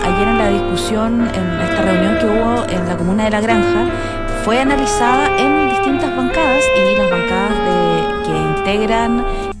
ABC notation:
X:1
M:12/8
L:1/8
Q:3/8=51
K:Cphr
V:1 name="Alto saxophone"
G F z =E4- E z F E2 | A G2 F c2 B A2 G G2 |]
V:2 name="Grand piano" clef=bass
[G,,,G,,] [G,B,C] [G,B,C] [G,,,G,,] [G,B,C] [G,B,C] [G,,,G,,] [G,B,C] [G,B,C] [G,,,G,,] [G,B,C] [G,B,C] | [A,,,A,,] [F,A,C] [F,A,C] [A,,,A,,] [F,A,C] [F,A,C] [B,,,B,,] [F,G,D] [F,G,D] [C,,C,] [=E,B,D] [E,B,D] |]